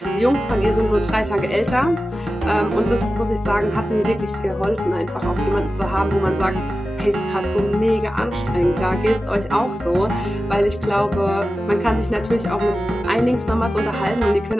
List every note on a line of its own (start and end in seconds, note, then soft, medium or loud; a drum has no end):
0.05 0.33 D#2 medium
0.05 0.21 F#3 loud
0.05 0.29 G3 medium
0.05 0.29 G4 medium
0.05 0.29 G5 medium
0.05 high conga soft
0.05 high timbale medium
0.20 0.34 G3 medium
0.20 high conga soft
0.34 0.48 A#1 medium
0.34 0.51 G#3 loud
0.34 0.59 A#3 medium
0.34 0.59 A#4 medium
0.34 0.59 C#5 medium
0.34 high conga soft
0.34 high timbale medium
0.49 1.18 G#1 medium
0.49 0.66 G3 medium
0.49 high conga medium
0.49 high timbale medium
0.49 low timbale medium
0.64 0.81 F3 medium
0.64 0.76 G#3 medium
0.64 0.76 G#4 medium
0.64 0.76 G#5 medium
0.64 high conga medium
0.64 high timbale loud
0.79 0.93 F#3 medium
0.79 1.03 G#3 medium
0.79 1.03 G#4 medium
0.79 1.03 G#5 medium
0.79 high conga soft
0.79 high timbale medium
0.94 1.10 F3 medium
0.94 high conga soft
1.08 1.25 D#3 medium
1.08 1.33 C4 medium
1.08 1.33 C5 medium
1.08 1.33 D#5 medium
1.08 high conga loud
1.08 high timbale medium
1.08 low timbale medium
1.23 1.64 D#2 loud
1.23 1.53 C3 medium
1.23 high conga soft
1.38 1.50 G#3 medium
1.38 1.50 G#4 medium
1.38 1.50 G#5 medium
1.38 high conga soft
1.38 low conga medium
1.38 high timbale medium
1.53 1.77 C4 medium
1.53 1.77 C5 medium
1.53 1.77 D#5 medium
1.53 high conga soft
1.68 2.36 A#1 medium
1.68 high conga medium
1.68 high timbale medium
1.68 low timbale medium
1.82 2.06 F3 medium
1.82 2.07 F4 medium
1.82 2.07 F5 medium
1.82 high conga medium
1.97 high conga soft
1.97 high timbale medium
2.12 2.36 G#3 medium
2.12 2.36 G#4 medium
2.12 2.36 A#4 medium
2.12 high conga soft
2.27 2.43 F3 medium
2.27 high conga loud
2.27 high timbale medium
2.27 low timbale medium
2.41 2.69 D#2 medium
2.41 2.72 D#3 loud
2.41 2.66 G3 medium
2.41 2.66 G4 medium
2.41 2.66 G5 medium
2.41 high conga soft
2.41 high timbale loud
2.56 high conga soft
2.56 high timbale loud
2.71 2.85 A#1 medium
2.71 2.87 F3 loud
2.71 2.95 A#3 medium
2.71 2.96 A#4 medium
2.71 2.96 C#5 medium
2.71 high conga soft
2.71 low timbale loud
2.85 3.55 G#1 medium
2.85 3.00 G3 loud
2.85 high conga medium
2.85 low timbale medium
3.01 3.13 G#3 medium
3.01 3.13 G#4 medium
3.01 3.13 G#5 medium
3.01 high conga medium
3.01 low timbale loud
3.16 3.40 G#3 medium
3.16 3.40 G#4 medium
3.16 3.40 G#5 medium
3.16 high conga soft
3.16 high timbale medium
3.31 high conga soft
3.45 3.59 F#3 medium
3.45 3.70 C4 medium
3.45 3.70 C5 medium
3.45 3.70 D#5 medium
3.45 high conga medium
3.45 high timbale medium
3.45 low timbale medium
3.60 4.01 D#2 medium
3.60 3.91 F3 medium
3.60 high conga soft
3.75 3.87 G#3 medium
3.75 3.87 G#4 medium
3.75 3.88 G#5 medium
3.75 high conga soft
3.75 low conga medium
3.75 high timbale medium
3.89 4.04 F#3 medium
3.89 4.14 C4 medium
3.89 4.14 C5 medium
3.89 4.14 D#5 medium
3.89 high conga soft
4.04 4.73 C#2 medium
4.04 4.13 G#3 medium
4.04 high conga medium
4.04 high timbale medium
4.04 low timbale medium
4.19 4.44 G#3 medium
4.19 4.44 G#4 medium
4.19 4.44 G#5 medium
4.19 high conga medium
4.34 high conga soft
4.34 high timbale medium
4.49 4.73 B3 medium
4.49 4.73 B4 medium
4.49 4.74 C#5 medium
4.49 high conga soft
4.64 high conga loud
4.64 high timbale medium
4.64 low timbale medium
4.78 5.20 G#1 medium
4.78 5.03 G#3 medium
4.78 5.03 G#4 medium
4.78 5.03 G#5 medium
4.78 high conga soft
4.78 high timbale medium
4.93 high conga soft
5.08 5.32 B3 medium
5.08 5.32 B4 medium
5.08 5.32 C#5 medium
5.08 high conga soft
5.08 high timbale medium
5.22 5.91 G#1 medium
5.22 5.36 F3 medium
5.22 high conga medium
5.22 high timbale medium
5.22 low timbale medium
5.36 5.54 D3 loud
5.36 5.50 G#3 medium
5.36 5.50 G#4 medium
5.36 5.50 G#5 medium
5.36 high conga medium
5.36 high timbale medium
5.52 5.69 D#3 medium
5.52 5.77 G#3 medium
5.52 5.77 G#4 medium
5.52 5.77 G#5 medium
5.52 high conga soft
5.52 high timbale medium
5.67 5.83 F#2 medium
5.67 high conga soft
5.81 5.96 A#2 medium
5.81 6.06 C4 medium
5.81 6.06 C5 medium
5.81 6.06 D#5 medium
5.81 high conga loud
5.81 high timbale medium
5.81 low timbale medium
5.96 6.37 D#2 medium
5.96 6.12 D#3 loud
5.96 high conga soft
6.11 6.25 F3 loud
6.11 6.23 G#3 medium
6.11 6.23 G#4 medium
6.11 6.23 G#5 medium
6.11 high conga soft
6.11 low conga medium
6.11 high timbale medium
6.25 6.42 D#3 medium
6.25 6.50 C4 medium
6.25 6.50 C5 medium
6.25 6.50 D#5 medium
6.25 high conga soft
6.25 low conga medium
6.40 7.09 G#1 medium
6.40 6.51 F3 medium
6.40 high conga medium
6.40 high timbale medium
6.40 low timbale medium
6.50 6.61 F#3 medium
6.55 6.79 G#3 medium
6.55 6.79 G#4 medium
6.55 6.80 G#5 medium
6.55 high conga medium
6.60 6.71 C#3 medium
6.69 7.13 C3 medium
6.69 high conga soft
6.69 high timbale medium
6.85 7.09 C4 medium
6.85 7.09 C5 medium
6.85 7.09 D#5 medium
6.85 high conga soft
7.00 high conga loud
7.00 high timbale medium
7.00 low timbale medium
7.14 7.42 D#2 medium
7.14 7.84 F#3 loud
7.14 7.38 G#3 medium
7.14 7.39 G#4 medium
7.14 7.39 G#5 medium
7.14 high conga soft
7.14 high timbale medium
7.30 high conga soft
7.43 7.58 D#2 medium
7.43 7.68 C4 medium
7.43 7.68 C5 medium
7.43 7.68 D#5 medium
7.43 high conga soft
7.43 high timbale medium
7.58 8.27 C#2 medium
7.58 high conga medium
7.58 high timbale medium
7.58 low timbale medium
7.73 7.85 G#3 medium
7.73 7.86 G#4 medium
7.73 7.86 G#5 medium
7.73 high conga medium
7.73 high timbale medium
7.88 8.12 G#3 medium
7.88 8.13 G#4 medium
7.88 8.13 G#5 medium
7.88 high conga soft
7.88 high timbale medium
8.03 high conga soft
8.17 8.42 B3 medium
8.17 8.42 B4 medium
8.17 8.42 C#5 medium
8.17 high conga loud
8.17 high timbale medium
8.17 low timbale medium
8.32 8.74 G#1 medium
8.32 8.49 A#2 medium
8.32 high conga soft
8.47 8.61 B2 medium
8.47 8.60 G#3 medium
8.47 8.60 G#4 medium
8.47 8.60 G#5 medium
8.47 high conga soft
8.47 low conga medium
8.47 high timbale loud
8.62 8.78 D#3 medium
8.62 8.86 B3 medium
8.62 8.86 B4 medium
8.62 8.86 C#5 medium
8.62 high conga soft
8.62 low conga medium
8.77 9.45 G#1 medium
8.77 8.93 G#3 medium
8.77 high conga medium
8.77 high timbale medium
8.77 low timbale medium
8.91 9.16 G#3 medium
8.91 9.06 B3 loud
8.91 9.16 G#4 medium
8.91 9.16 G#5 medium
8.91 high conga medium
9.06 9.15 C4 medium
9.06 high conga soft
9.06 high timbale medium
9.21 9.45 C4 medium
9.21 9.45 C5 medium
9.21 9.46 D#5 medium
9.21 high conga soft
9.36 high conga loud
9.36 high timbale medium
9.36 low timbale medium
9.50 9.78 D#2 medium
9.50 9.67 C#3 loud
9.50 9.75 G#3 medium
9.50 9.75 G#4 medium
9.50 9.75 G#5 medium
9.50 high conga soft
9.50 high timbale medium
9.65 9.78 C3 medium
9.65 high conga soft
9.79 9.93 A#1 medium
9.79 9.95 D#2 medium
9.79 10.04 C4 medium
9.79 10.04 C5 medium
9.79 10.04 D#5 medium
9.79 high conga soft
9.79 high timbale medium
9.94 10.63 G#1 medium
9.94 10.08 F#2 medium
9.94 high conga medium
9.94 high timbale medium
9.94 low timbale medium
10.09 10.25 A#2 loud
10.09 10.21 G#3 medium
10.09 10.22 G#4 medium
10.09 10.22 G#5 medium
10.09 high conga medium
10.09 high timbale medium
10.23 10.82 C3 medium
10.23 10.48 G#3 medium
10.23 10.48 G#4 medium
10.23 10.48 G#5 medium
10.23 high conga soft
10.23 high timbale medium
10.39 high conga soft
10.53 10.78 C4 medium
10.53 10.78 C5 medium
10.53 10.78 D#5 medium
10.53 high conga loud
10.53 high timbale loud
10.53 low timbale medium
10.68 11.09 D#2 medium
10.68 high conga soft
10.83 10.95 G#3 medium
10.83 10.95 G#4 medium
10.83 10.95 G#5 medium
10.83 high conga soft
10.83 low conga medium
10.83 high timbale loud
10.97 11.22 C4 medium
10.97 11.22 C5 medium
10.97 11.22 D#5 medium
10.97 high conga soft
10.97 low conga medium
11.12 11.81 F2 medium
11.12 high conga medium
11.12 high timbale medium
11.12 low timbale medium
11.27 11.51 F3 medium
11.27 11.51 F4 medium
11.27 11.52 F5 medium
11.27 high conga medium
11.42 11.58 F#3 medium
11.42 high conga soft
11.42 high timbale medium
11.56 11.87 F3 medium
11.56 11.81 A3 medium
11.56 11.81 A4 medium
11.56 11.81 C5 medium
11.56 high conga soft
11.71 high conga loud
11.71 high timbale medium
11.71 low timbale medium
11.86 12.14 C2 medium
11.86 12.01 D#3 medium
11.86 12.10 F3 medium
11.86 12.10 F4 medium
11.86 12.11 F5 medium
11.86 high conga soft
11.86 high timbale loud
12.01 high conga soft
12.15 12.29 C2 medium
12.15 12.40 A3 medium
12.15 12.40 A4 medium
12.15 12.40 C5 medium
12.15 high conga soft
12.15 high timbale medium
12.30 12.98 A#1 medium
12.30 high conga medium
12.30 high timbale medium
12.30 low timbale medium
12.45 12.57 F3 medium
12.45 12.57 F4 medium
12.45 12.58 F5 medium
12.45 high conga medium
12.45 high timbale medium
12.59 12.84 F3 medium
12.59 12.76 G#3 medium
12.59 12.84 F4 medium
12.59 12.84 F5 medium
12.59 high conga soft
12.59 high timbale medium
12.74 13.03 F#3 loud
12.74 high conga soft
12.89 13.13 G#3 medium
12.89 13.13 G#4 medium
12.89 13.14 A#4 medium
12.89 high conga loud
12.89 high timbale medium
12.89 low timbale medium
13.04 13.45 F2 medium
13.04 13.17 F3 loud
13.04 high conga soft
13.18 13.30 F3 medium
13.18 13.31 F4 medium
13.18 13.31 F5 medium
13.18 high conga soft
13.18 low conga medium
13.18 high timbale loud
13.33 13.57 G#3 medium
13.33 13.57 G#4 medium
13.33 13.58 A#4 medium
13.33 high conga soft
13.33 low conga medium
13.47 14.16 D#2 medium
13.47 high conga medium
13.47 high timbale medium
13.47 low timbale medium
13.62 13.87 G3 medium
13.62 13.87 G4 medium
13.62 13.87 G5 medium
13.62 high conga medium
13.77 13.91 C#4 medium
13.77 high conga soft
13.77 high timbale medium
13.92 14.17 A#3 medium
13.92 14.20 C4 loud
13.92 14.17 A#4 medium
13.92 14.17 C#5 medium
13.92 high conga soft
14.07 high conga loud
14.07 high timbale medium
14.07 low timbale medium
14.21 14.49 D#2 medium
14.21 14.46 G3 medium
14.21 14.30 A#3 loud
14.21 14.46 G4 medium
14.21 14.46 G5 medium
14.21 high conga soft
14.21 high timbale medium
14.37 high conga soft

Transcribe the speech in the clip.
Die Jungs von ihr sind nur drei Tage älter. Ähm, und das, muss ich sagen, hat mir wirklich geholfen, einfach auch jemanden zu haben, wo man sagt, hey, ist gerade so mega anstrengend, ja, geht's euch auch so? Weil ich glaube, man kann sich natürlich auch mit Einlingsmamas unterhalten und die können